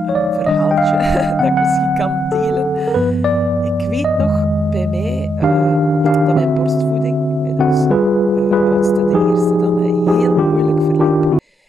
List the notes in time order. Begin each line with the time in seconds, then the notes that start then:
Already playing: F3 G#3 D#4 F5
0.09 C#5
0.15 D5
0.46 D#3 G3 D4 D#5
0.71 G5
0.78 F5
1.39 D3 F#3 C4 F#5
1.57 F#5
2.32 A4
2.88 A#4
2.94 G2 F3 B3 B4
3.24 D5
4.04 D#5
4.18 F2 D#3 G#3
5.42 D#3 D4 G4 F5
6.04 D#3 D4 G4 F5
6.36 D3 C4 F#4 E5
7.59 D3 C4 F#4 F#5
7.90 G3 F4 G#4 B4
8.51 G3 F4 G#4 B4
9.13 F3 D#4 G4 G#4
10.06 F3 D#4 G4 G#4
10.37 D#3 D4 F4 G4
10.99 D#3 D4 F4 G4
11.31 D3 C4 E4 F#4